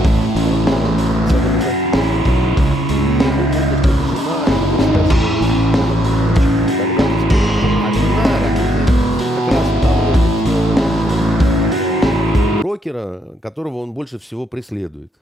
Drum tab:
CC |----------------|----------------|x-------------x-|----------------|
HH |o-o-o-o-o-o-o-o-|o-o-o-o-o-o-o---|--o-o-o-o-o-o---|--o-o-o-o-o-o-o-|
SD |----oo------o---|----o-------o-o-|----o-------o---|----oo------o---|
FT |----------------|---------------o|----------------|----------------|
BD |o-------o-----o-|o-------o-------|o-------o-----o-|--------o-----o-|

CC |----------------|
HH |o-o-o-o-o-o-o-o-|
SD |----oo------o---|
FT |----------------|
BD |o-------o-----o-|